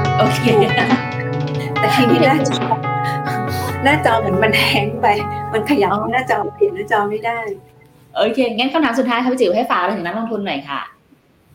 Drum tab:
HH |x-----------x-----------x-----x-----x-x-x-x-----|x-----x-----x-----x-----x-----x-----x-----------|------------------------------------------------|------------------------------------------------|
CP |---------------------x--x-----------------------|---------------------x--x-----------------------|------------------------------------------------|------------------------------------------------|
SD |---------------------o--o-----------------------|---------------------o--o-----------------------|------------------------------------------------|------------------------------------------------|

HH |------------------------------------------------|------------------------------------------------|
CP |------------------------------------------------|------------------------------------------------|
SD |------------------------------------------------|------------------------------------------------|